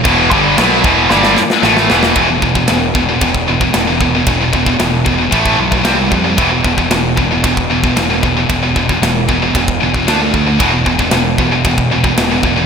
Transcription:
<<
  \new Staff \with { instrumentName = "Distorted electric guitar" } { \clef bass \time 4/4 \key e \minor \tempo 4 = 114 <e, b, e>8 <g, d g>8 <b, fis b>8 <e, b, e>8 <g, d g>8 r8 <a, e a>8 <e, b, e>8 | r1 | r1 | r1 |
r1 | r1 | }
  \new Staff \with { instrumentName = "Distorted electric guitar" } { \clef bass \time 4/4 \key e \minor <e, b, e>8 <g, d g>8 <b, fis b>8 <e, b, e>8 <g, d g>8 r8 <a, e a>8 <e, b, e>8 | <e, b, e>16 <e, b,>16 <e, b,>16 <e, b,>16 <e, b,>8 <e, b,>16 <e, b,>16 <e, b,>8 <e, b,>16 <e, b,>16 <e, b,>16 <e, b,>16 <e, b,>16 <e, b,>16 | <e, b,>16 <e, b,>16 <e, b,>16 <e, b,>16 <e, b,>8 <e, b,>16 <e, b,>16 <a, e a>8 <a, e>16 <a, e>16 <c g c'>16 <c g>16 <c g>16 <c g>16 | <e, b, e>16 <e, b,>16 <e, b,>16 <e, b,>16 <e, b,>8 <e, b,>16 <e, b,>16 <e, b,>8 <e, b,>16 <e, b,>16 <e, b,>16 <e, b,>16 <e, b,>16 <e, b,>16 |
<e, b,>16 <e, b,>16 <e, b,>16 <e, b,>16 <e, b,>8 <e, b,>16 <e, b,>16 <e, b,>8 <e, b,>16 <e, b,>16 <d a d'>16 <d a>16 <d a>16 <d a>16 | <e, b, e>16 <e, b,>16 <e, b,>16 <e, b,>16 <e, b,>8 <e, b,>16 <e, b,>16 <e, b,>8 <e, b,>16 <e, b,>16 <e, b,>16 <e, b,>16 <e, b,>16 <e, b,>16 | }
  \new Staff \with { instrumentName = "Distorted electric guitar" } { \clef bass \time 4/4 \key e \minor <e, b, e>8 <g, d g>8 <b, fis b>8 <e, b, e>8 <g, d g>8 r8 <a, e a>8 <e, b, e>8 | <e, b, e>16 <e, b,>16 <e, b,>16 <e, b,>16 <e, b,>8 <e, b,>16 <e, b,>16 <e, b,>8 <e, b,>16 <e, b,>16 <e, b,>16 <e, b,>16 <e, b,>16 <e, b,>16 | <e, b,>16 <e, b,>16 <e, b,>16 <e, b,>16 <e, b,>8 <e, b,>16 <e, b,>16 <a, e a>8 <a, e>16 <a, e>16 <c g c'>16 <c g>16 <c g>16 <c g>16 | <e, b, e>16 <e, b,>16 <e, b,>16 <e, b,>16 <e, b,>8 <e, b,>16 <e, b,>16 <e, b,>8 <e, b,>16 <e, b,>16 <e, b,>16 <e, b,>16 <e, b,>16 <e, b,>16 |
<e, b,>16 <e, b,>16 <e, b,>16 <e, b,>16 <e, b,>8 <e, b,>16 <e, b,>16 <e, b,>8 <e, b,>16 <e, b,>16 <d a d'>16 <d a>16 <d a>16 <d a>16 | <e, b, e>16 <e, b,>16 <e, b,>16 <e, b,>16 <e, b,>8 <e, b,>16 <e, b,>16 <e, b,>8 <e, b,>16 <e, b,>16 <e, b,>16 <e, b,>16 <e, b,>16 <e, b,>16 | }
  \new Staff \with { instrumentName = "Picked electric bass" } { \clef bass \time 4/4 \key e \minor e,,8 g,,8 b,,8 e,,8 g,,8 r8 a,,8 e,,8 | e,,8 e,,8 e,,8 e,,8 e,,4 e,,4 | e,,4 e,,4 a,,8 b,,8 c,8 f,8 | e,,8 e,,8 e,,8 e,,8 e,,4 e,,4 |
e,,4 e,,4 e,,8 e,,8 d,8 d,8 | e,,8 e,,8 e,,8 e,,8 e,,4 e,,4 | }
  \new DrumStaff \with { instrumentName = "Drums" } \drummode { \time 4/4 <cymc bd>8 bd8 <cymc sn>8 bd8 sn16 sn16 sn16 sn16 sn16 sn16 sn16 sn16 | <bd rb>8 bd16 bd16 <rb sn>8 bd8 <bd rb>16 bd8 bd16 <rb sn>8 bd8 | <bd rb>8 bd16 bd16 <rb sn>8 bd8 <bd rb>16 bd8 bd16 <rb sn>8 bd8 | <bd rb>8 bd16 bd16 <rb sn>8 bd8 <bd rb>16 bd8 bd16 <rb sn>8 bd8 |
<bd rb>8 bd16 bd16 <rb sn>8 bd8 <bd rb>16 bd8 bd16 <rb sn>8 bd8 | <bd rb>8 bd16 bd16 <rb sn>8 bd8 <bd rb>16 bd8 bd16 <rb sn>8 bd8 | }
>>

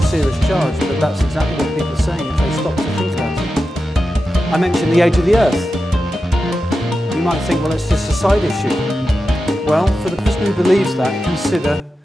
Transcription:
<<
  \new Staff \with { instrumentName = "Clean electric guitar" } { \time 5/4 \key ees \major \tempo 4 = 152 ees''8 d''8 ees''8 g'8 bes'8 ees''8 d''8 ees''8 bes'8 d''8 | bes'8 d''8 bes'8 c''8 bes'8 bes'8 g'8 ees''8 c''8 bes'8 | ees''8 d''8 ees''8 g'8 bes'8 ees''8 d''8 ees''8 bes'8 d''8 | c''8 ees''8 bes'8 c''8 bes'8 bes'8 g'8 ees''8 c''8 bes'8 |
ees''8 d''8 ees''8 g'8 bes'8 ees''8 d''8 ees''8 bes'8 d''8 | c''8 ees''8 bes'8 c''8 bes'8 bes'8 g'8 ees''8 c''8 bes'8 | }
  \new Staff \with { instrumentName = "Overdriven electric guitar" } { \time 5/4 \key ees \major r4 <ees g bes ees'>8 r8 <ees g bes ees'>8 r4 <ees g bes ees'>8 r4 | r4 <ees g bes ees'>8 r8 <ees g bes ees'>8 r4 <ees g bes ees'>8 r4 | r4 <f aes c' f'>8 r8 <f aes c' f'>8 r4 <f aes c' f'>8 r4 | r4 <f aes c' f'>8 r8 <f aes c' f'>8 r4 <f aes c' f'>8 r4 |
r4 <aes c' ees' aes'>8 r8 <aes c' ees' aes'>8 r4 <aes c' ees' aes'>8 r4 | r4 <aes c' ees' aes'>8 r8 <aes c' ees' aes'>8 r4 <aes c' ees' aes'>8 r4 | }
  \new Staff \with { instrumentName = "Picked electric bass" } { \clef bass \time 5/4 \key ees \major ees,8 r16 ees,16 r16 ees8 ees,16 r16 g,8. ees,8 bes,,16 r16 ees,16 r16 ees,8 | ees,8 r16 ees,16 r16 ees8 ees,16 r16 g,8. ees,8 bes,,16 r16 ees,16 r16 ees,8 | f,8 r16 f,16 r16 f8 f,16 r16 bes,8. f,8 c,16 r16 f,16 r16 f,8 | f,8 r16 f,16 r16 f8 f,16 r16 bes,8. f,8 c,8 bes,,8 aes,,8 |
aes,8 r16 aes,16 r16 aes,8 aes,16 r16 c8. aes,8 ees,16 r16 aes,16 r16 aes,8 | aes,8 r16 aes,16 r16 aes,8 aes,16 r16 c8. aes,8 ees,16 r16 aes,16 r16 f,8 | }
  \new DrumStaff \with { instrumentName = "Drums" } \drummode { \time 5/4 <cymc bd>8 <bd cymr>8 <bd cymr sn>8 cymr8 <cymr sn>8 cymr8 <bd cymr>8 <bd cymr>8 <cymr sn>8 <cymr sn>8 | <bd cymr>8 cymr8 <bd cymr>8 <cymr sn>8 <cymr sn>8 cymr8 cymr8 <cymr sn>8 <cymr sn>8 <cymr sn>8 | <bd cymr>8 <bd cymr>8 <bd cymr>8 cymr8 <cymr sn>8 <cymr sn>8 <bd cymr>8 <bd cymr sn>8 <cymr sn>8 <cymr sn>8 | <bd cymr>8 <cymr sn>8 <bd cymr>8 cymr8 <cymr sn>8 <cymr sn>8 cymr8 <cymr sn>8 <cymr sn>8 cymr8 |
<cymc bd>8 <bd cymr sn>8 <bd cymr sn>8 cymr8 <cymr sn>8 cymr8 <bd cymr>8 <bd cymr>8 <cymr sn>8 <cymr sn>8 | <bd cymr>8 <cymr sn>8 <bd cymr>8 cymr8 <cymr sn>8 cymr8 <cymr sn>8 cymr8 <cymr sn>8 cymr8 | }
>>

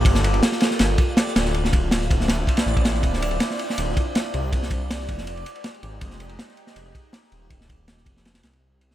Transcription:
<<
  \new Staff \with { instrumentName = "Synth texture" } { \time 4/4 \key d \minor \tempo 4 = 161 d''1~ | d''1~ | d''1~ | d''1~ |
d''1~ | d''1 | }
  \new Staff \with { instrumentName = "Analog synth pad" } { \time 4/4 \key d \minor <bes f' g' a'>1 | <c' d' e'>1~ | <c' d' e'>1~ | <c' d' e'>2 <aes ees' g'>2~ |
<aes ees' g'>1~ | <aes ees' g'>1 | }
  \new Staff \with { instrumentName = "Detuned saw bass" } { \clef bass \time 4/4 \key d \minor g,,4 r4 g,,8 r4 d,,8~ | d,,4. d,,4 r8 a,,4 | d,,4 r4 d,,8 r4 c,8~ | c,4. f,,4 r4 aes,,8 |
f,,4 r4 f,,8 r4 ees,,8~ | ees,,4. f,,4 c,4. | }
  \new DrumStaff \with { instrumentName = "Drums" } \drummode { \time 4/4 <bd cymr>16 sn16 cymr16 cymr16 <cymr sn>16 sn16 <cymr sn>16 sn16 <cymr sn>8 <bd cymr>8 <cymr sn>16 sn16 <cymr sn>16 sn16 | cymr16 sn16 <bd cymr>8 <cymr sn>16 sn16 <bd cymr>16 sn16 <cymr sn>8 <bd cymr>16 <cymr sn>16 sn16 <bd cymr>16 <cymr sn>16 sn16 | <bd cymr>16 sn16 cymr16 cymr16 <cymr sn>16 sn16 cymr16 sn16 cymr8 <bd cymr>8 <cymr sn>16 sn16 cymr8 | <bd cymr>16 sn16 <bd cymr>8 <cymr sn>16 sn16 <bd cymr>16 sn16 cymr16 cymr16 cymr16 cymr16 <cymr sn>16 cymr16 cymr8 |
<bd cymr>16 sn16 cymr16 cymr16 <cymr sn>16 sn16 cymr16 sn16 cymr8 <bd cymr>8 <cymr sn>16 sn16 cymr8 | <bd cymr>16 sn16 <bd cymr>8 <cymr sn>16 sn16 <bd cymr>16 sn16 <cymr sn>16 <cymr sn>16 <cymr sn>16 cymr16 r8 cymr16 sn16 | }
>>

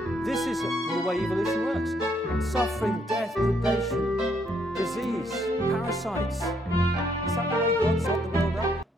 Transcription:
<<
  \new Staff \with { instrumentName = "Violin section" } { \time 2/4 \key d \lydian \tempo 4 = 109 r8 gis''8 cis'''8 b''8 | r8 a''8 r8 a''8 | r8 a''8 r8 a''8 | \key f \major r8 g''8 r8 e''8 |
r8 f''8 r8 f''8 | r8 a''8 r8 a''8 | r8 bes''8 r8 bes''8 | r8 bes''8 r8 bes''8 | }
  \new Staff \with { instrumentName = "Violin section" } { \time 2/4 \key d \lydian r8 b'8 r8 b'8 | r8 cis''8 r8 cis''8 | r8 d''8 r8 d''8 | \key f \major r8 d''8 r8 c''8 |
r8 c''8 r8 c''8 | r8 <c'' f''>8 r8 <c'' f''>8 | r8 <d'' g''>8 r8 <d'' g''>8 | r8 <c'' g''>8 r8 <c'' g''>8 | }
  \new Staff \with { instrumentName = "Clarinet" } { \time 2/4 \key d \lydian e'4. cis'8 | e'4. a'8 | fis'8 fis'8 d'8 r8 | \key f \major g'8 bes'8 g'4 |
f'4. r8 | r2 | r2 | r2 | }
  \new Staff \with { instrumentName = "Viola section" } { \time 2/4 \key d \lydian << { r2 | r2 | r2 | \key f \major r2 |
r8 c'4 a'8 | g'8 f'8 d'8 e'8 | f'8 d'4 bes'8 | a'8 g'8 e'8 g'8 | } \\ { r8 b8 r8 b8 | r8 a8 r8 a8 | r8 a8 r8 a8 | r8 bes8 r8 bes8 |
r8 a8 bes8 c'8 | r2 | r2 | r2 | } >> }
  \new Staff \with { instrumentName = "Cello section" } { \clef bass \time 2/4 \key d \lydian e,4 b,4 | a,4 e,4 | d4 a,4 | \key f \major bes,4 c4 |
f,4 c,4 | f,4 c,4 | f,4 f,4 | e,4 e,4 | }
  \new Staff \with { instrumentName = "Double bass section" } { \clef bass \time 2/4 \key d \lydian e,,4 r4 | a,,4 r4 | d,4 r4 | \key f \major bes,,4 c,4 |
f,,4 r4 | f,,4 c,4 | f,,4 f,,4 | e,,4 e,,4 | }
>>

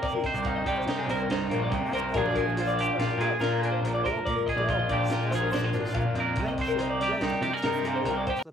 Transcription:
<<
  \new Staff \with { instrumentName = "Clean electric guitar" } { \time 5/4 \key c \minor \tempo 4 = 142 d''16 bes'16 ees''16 d''16 f''16 ees''16 d''16 c''16 bes'16 aes'16 c''16 bes'16 c''8 bes'16 d''16 ees''8 c''8 | bes'16 d''16 bes'16 aes'16 c''16 d''16 d''16 f''16 d''16 bes'16 g'16 aes'16 bes'8 aes'16 c''16 bes'16 d''16 c''8 | d''16 bes'16 ees''16 d''16 f''16 ees''16 d''16 c''16 bes'16 aes'16 c''16 bes'16 c''8 bes'16 d''16 f''8 d''8 | bes'16 ees''16 c''16 bes'16 c''16 d''16 d''16 ees''16 d''16 bes'16 g'16 aes'16 bes'8 aes'16 c''16 bes'16 d''16 c''8 | }
  \new Staff \with { instrumentName = "Clean electric guitar" } { \time 5/4 \key c \minor << { bes8 c''8 ees'8 g'8 ees'8 bes'8 ees'8 bes4 bes'8 | <f d' f' aes'>8 aes'8 f'8 g'8 f'8 aes'8 f'8 d'4 bes'8 | r8 aes'8 f'8 g'8 f'8 aes'8 d'16 f'16 d'4 bes'8 | r8 c''8 ees'8 g'8 ees'8 g'16 bes'16 ees'8 bes4 g'16 bes'16 | } \\ { c4. g4. g,4 c4 | bes,4. f4. bes,4 bes,4 | bes,4. f4. bes,4 bes,4 | c4. g4. g,4 c4 | } >> }
  \new Staff \with { instrumentName = "Picked electric bass" } { \clef bass \time 5/4 \key c \minor r8. c,8. c,8 c8 c,8 c,16 c,16 bes,,8 c,16 c16 c,8 | bes,,2 bes,,16 r16 bes,16 r16 bes,4 bes,,8 r8 | r8. bes,,8. bes,,8 bes,8 bes,,8 bes,,16 bes,,16 aes,,8 bes,,16 bes,16 f,8 | c,2 c,16 r16 c16 r16 c4 c,8 r8 | }
  \new DrumStaff \with { instrumentName = "Drums" } \drummode { \time 5/4 <hh bd>8 <hh bd sn>8 <hh bd>8 <hh bd>8 <hh sn>8 hh8 <hh sn>8 hh8 <hh bd>8 hh8 | <hh bd>8 <hh bd>8 hh8 hh8 <hh sn>8 hh8 <hh sn>8 hh8 hh8 <hh bd>8 | <hh bd>8 <hh bd>8 <hh bd>8 <hh bd>8 <hh sn>8 <hh sn>8 <hh sn>8 <hh sn>8 <hh bd>8 hh8 | <hh bd>8 <hh bd sn>8 hh8 <hh sn>8 <hh sn>8 hh8 <hh sn>8 hh8 hh8 <hh bd>8 | }
>>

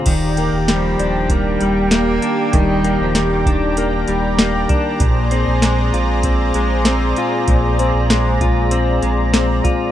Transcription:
<<
  \new Staff \with { instrumentName = "Analog synth pad" } { \time 4/4 \key ees \major \tempo 4 = 97 << { bes''1~ | bes''1~ | bes''1~ | bes''1 | } \\ { <g' d'' g''>1~ | <g' d'' g''>1 | <aes' c''>1~ | <aes' c''>1 | } >> }
  \new Staff \with { instrumentName = "Clean electric guitar" } { \time 4/4 \key ees \major ees8 bes8 g8 d'8 bes8 g8 bes8 d'8 | ees8 bes8 g8 d'8 bes8 g8 bes8 d'8 | bes,8 c'8 aes8 f'8 c'8 aes8 c'8 f'8 | bes,8 c'8 aes8 f'8 c'8 aes8 c'8 f'8 | }
  \new Staff \with { instrumentName = "Cello" } { \clef bass \time 4/4 \key ees \major r4 f4 g4 bes4 | g8. f16 ees4. r4. | r1 | r1 | }
  \new Staff \with { instrumentName = "Sub bass" } { \clef bass \time 4/4 \key ees \major ees,,8. ees,,8. ees,,4 ees,,4 r8 | ees,,8. ees,,8. ees,,4 ees,,4 r8 | bes,,8. bes,,8. bes,,4 bes,,4 r8 | bes,,8. bes,,8. bes,,4 bes,,4 r8 | }
  \new DrumStaff \with { instrumentName = "Drums" } \drummode { \time 4/4 <cymc hh bd>8 hh8 <hh sn>8 hh8 <hh bd>8 hh8 <hh sn>8 hh8 | <hh bd>8 hh8 <hh sn>8 <hh bd>8 hh8 hh8 <hh sn>8 <hh bd>8 | <hh bd>8 hh8 <hh sn>8 hh8 <hh bd>8 hh8 <hh sn>8 hh8 | <hh bd>8 hh8 <hh sn>8 <hh bd>8 hh8 hh8 <hh sn>8 <hh bd>8 | }
>>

